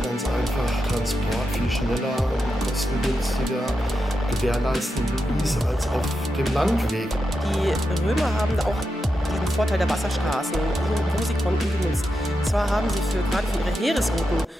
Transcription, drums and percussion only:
0.04 closed hi-hat
0.25 closed hi-hat
0.47 closed hi-hat
0.68 cross-stick, closed hi-hat
0.90 closed hi-hat
0.93 closed hi-hat
0.97 closed hi-hat
1.11 closed hi-hat
1.32 cross-stick, snare, clap, closed hi-hat
1.54 closed hi-hat
1.65 kick
1.75 closed hi-hat
1.97 closed hi-hat
2.18 kick, closed hi-hat
2.40 cross-stick, closed hi-hat
2.61 closed hi-hat
2.65 closed hi-hat
2.68 closed hi-hat
2.82 closed hi-hat
3.04 snare, clap, closed hi-hat
3.25 closed hi-hat
3.47 closed hi-hat
3.68 closed hi-hat
3.90 closed hi-hat
4.11 cross-stick, closed hi-hat
4.32 closed hi-hat
4.36 closed hi-hat
4.40 closed hi-hat
4.54 closed hi-hat
4.75 cross-stick, snare, clap, closed hi-hat
4.97 closed hi-hat
5.08 closed hi-hat
5.18 closed hi-hat
5.29 high tom
5.40 closed hi-hat, mid tom
5.51 mid tom
5.61 kick, closed hi-hat
5.82 cross-stick, closed hi-hat
6.04 closed hi-hat
6.07 closed hi-hat
6.11 closed hi-hat
6.25 closed hi-hat
6.47 snare, clap, closed hi-hat
6.68 closed hi-hat
6.89 closed hi-hat
7.11 closed hi-hat
7.32 closed hi-hat
7.54 cross-stick, closed hi-hat
7.75 closed hi-hat
7.79 closed hi-hat
7.82 closed hi-hat
7.97 closed hi-hat
8.18 cross-stick, snare, clap, closed hi-hat
8.39 closed hi-hat
8.50 kick
8.61 closed hi-hat
8.82 closed hi-hat
9.04 kick, closed hi-hat
9.25 cross-stick, closed hi-hat
9.47 closed hi-hat
9.50 closed hi-hat
9.54 closed hi-hat
9.68 closed hi-hat
9.90 snare, clap, closed hi-hat
10.11 closed hi-hat
10.32 closed hi-hat
10.54 closed hi-hat
10.75 closed hi-hat
10.97 cross-stick, closed hi-hat
11.18 closed hi-hat
11.22 closed hi-hat
11.25 closed hi-hat
11.39 closed hi-hat
11.61 cross-stick, snare, clap, closed hi-hat
11.82 closed hi-hat
11.93 kick
12.04 closed hi-hat
12.25 closed hi-hat
12.47 kick, closed hi-hat
12.68 cross-stick, closed hi-hat
12.90 closed hi-hat
12.93 closed hi-hat
12.97 closed hi-hat
13.11 closed hi-hat
13.32 snare, clap, closed hi-hat
13.54 closed hi-hat
13.75 closed hi-hat
13.97 closed hi-hat
14.18 closed hi-hat
14.39 cross-stick, closed hi-hat

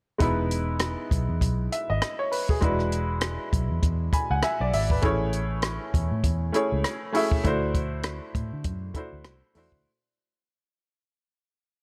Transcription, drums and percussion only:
0.20 kick, closed hi-hat
0.51 closed hi-hat
0.79 cross-stick, closed hi-hat
1.11 kick, closed hi-hat
1.41 kick, closed hi-hat
1.72 closed hi-hat
2.02 cross-stick, closed hi-hat
2.32 open hi-hat
2.49 kick
2.62 kick, closed hi-hat
2.79 cross-stick
2.92 closed hi-hat
3.21 cross-stick, closed hi-hat
3.53 kick, closed hi-hat
3.83 kick, closed hi-hat
4.13 kick, closed hi-hat
4.42 cross-stick, closed hi-hat
4.73 open hi-hat
4.90 kick
5.02 kick, closed hi-hat
5.33 closed hi-hat
5.62 cross-stick, closed hi-hat
5.94 kick, closed hi-hat
6.24 kick, closed hi-hat
6.54 closed hi-hat
6.84 cross-stick, closed hi-hat
7.14 open hi-hat
7.32 kick
7.45 kick, closed hi-hat
7.74 kick, closed hi-hat
8.03 cross-stick, closed hi-hat
8.35 kick, closed hi-hat
8.64 kick, closed hi-hat
8.94 kick, closed hi-hat
9.24 cross-stick, closed hi-hat
9.55 open hi-hat
9.72 kick

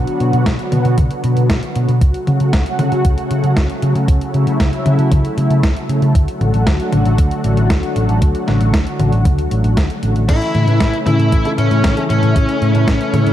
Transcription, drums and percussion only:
0.07 closed hi-hat
0.20 closed hi-hat
0.33 closed hi-hat
0.46 kick, snare, closed hi-hat
0.59 closed hi-hat
0.72 closed hi-hat, mid tom
0.85 closed hi-hat
0.98 kick, closed hi-hat, mid tom
1.11 closed hi-hat
1.24 closed hi-hat
1.37 closed hi-hat
1.50 kick, snare, closed hi-hat
1.63 closed hi-hat
1.75 closed hi-hat
1.89 closed hi-hat
2.01 kick, closed hi-hat
2.14 closed hi-hat
2.27 closed hi-hat, mid tom
2.40 closed hi-hat
2.53 kick, snare, closed hi-hat
2.66 closed hi-hat
2.79 closed hi-hat, mid tom
2.92 closed hi-hat
3.05 kick, closed hi-hat
3.18 closed hi-hat
3.31 closed hi-hat
3.44 closed hi-hat
3.57 kick, snare, closed hi-hat
3.70 closed hi-hat
3.82 closed hi-hat
3.96 closed hi-hat
4.08 kick, closed hi-hat
4.21 closed hi-hat
4.34 closed hi-hat
4.47 closed hi-hat
4.60 kick, snare, closed hi-hat
4.73 closed hi-hat
4.86 closed hi-hat, mid tom
4.99 closed hi-hat
5.12 kick, closed hi-hat, mid tom
5.25 closed hi-hat
5.38 closed hi-hat
5.50 closed hi-hat
5.63 kick, snare, closed hi-hat
5.76 closed hi-hat
5.89 closed hi-hat
6.02 closed hi-hat
6.15 kick, closed hi-hat
6.28 closed hi-hat
6.41 closed hi-hat, mid tom
6.54 closed hi-hat
6.67 kick, snare, closed hi-hat
6.80 closed hi-hat
6.92 closed hi-hat, mid tom
7.05 closed hi-hat
7.18 kick, closed hi-hat
7.31 closed hi-hat
7.44 closed hi-hat
7.57 closed hi-hat
7.70 kick, snare, closed hi-hat
7.83 closed hi-hat
7.96 closed hi-hat
8.09 closed hi-hat
8.22 kick, closed hi-hat
8.35 closed hi-hat
8.48 snare, closed hi-hat, mid tom
8.61 closed hi-hat
8.74 kick, snare, closed hi-hat
8.87 closed hi-hat
8.99 closed hi-hat, mid tom
9.12 closed hi-hat
9.25 kick, closed hi-hat, mid tom
9.39 closed hi-hat
9.51 closed hi-hat
9.64 closed hi-hat
9.77 kick, snare, closed hi-hat
9.90 closed hi-hat
10.03 closed hi-hat
10.16 closed hi-hat
10.29 kick, closed hi-hat, crash
10.42 closed hi-hat
10.55 closed hi-hat, mid tom
10.68 closed hi-hat
10.80 kick, snare, closed hi-hat
10.94 closed hi-hat
11.06 closed hi-hat, mid tom
11.20 closed hi-hat
11.32 kick, closed hi-hat
11.45 closed hi-hat
11.58 closed hi-hat
11.71 closed hi-hat
11.84 kick, snare, closed hi-hat
11.97 closed hi-hat
12.10 closed hi-hat
12.23 closed hi-hat
12.36 kick, closed hi-hat
12.49 closed hi-hat
12.62 closed hi-hat
12.75 closed hi-hat
12.88 kick, snare, closed hi-hat
13.01 closed hi-hat
13.14 closed hi-hat, mid tom
13.27 closed hi-hat

